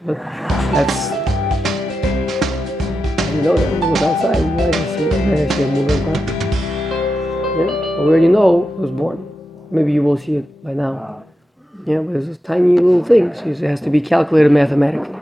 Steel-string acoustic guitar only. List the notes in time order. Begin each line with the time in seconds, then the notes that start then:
0.49 C3 E3 G3 E4 G4
0.73 G3 E4 G4
0.87 C3 E3 G3 E4 G4
1.11 G3 E4 G4
1.26 E3 G3 E4 G4
1.50 G3 E4 G4
1.64 C3 E3 G3 E4 G4
1.88 G3 E4 G4
2.02 C3 E3 G3 E4 G4
2.27 G3 E4 G4
2.40 C3 E3 G3 E4 G4
2.65 G3 E4 G4
2.79 E3 G3 E4 G4
3.04 G3 E4 G4
3.18 C3 E3 G3 E4 G4
3.42 G3 E4 G4
3.56 G2 D3 F3 G3 B3 G4
3.80 F3 G3 B3 G4
3.95 G2 D3 F3 G3 B3 G4
4.19 F3 G3 B3 G4
4.33 F3 G3 B3 G4
4.58 F3 G3 B3 G4
4.72 G2 D3 F3 G3 B3 G4
4.96 F3 G3 B3 G4
5.10 C3 E3 G3 E4 G4
5.34 G3 E4 G4
5.49 C3 E3 G3 E4 G4
5.74 G3 E4 G4
5.88 E3 G3 E4 G4
6.13 G3 E4 G4
6.26 C3 E3 G3 E4 G4
6.47 C3
6.52 E3 G3
6.59 E4 G4